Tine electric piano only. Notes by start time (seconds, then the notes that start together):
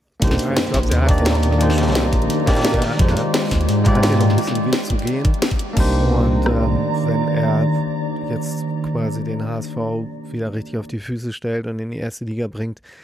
0.20 A#3 D4 D#4 G4
0.24 C5
1.06 A#3 D4 D#4 G4
1.11 D5
1.58 A#3 D4 D#4 G4
1.63 C5
2.46 A#3 D4 D#4 G4 D5
2.97 G#3 D#4 F4 G4
3.01 C5
3.84 G#3 D#4 F4 G4
3.88 D5
5.73 A#3 D4 D#4
5.78 G4 C5